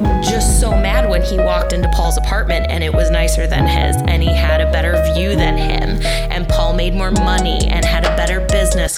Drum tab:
HH |--------|--------|--------|--------|
CP |--------|--------|--------|--------|

HH |xxxx-xxx|
CP |----x---|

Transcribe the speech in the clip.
just so mad when he walked into Paul's apartment and it was nicer than his and he had a better view than him and Paul made more money and had a better business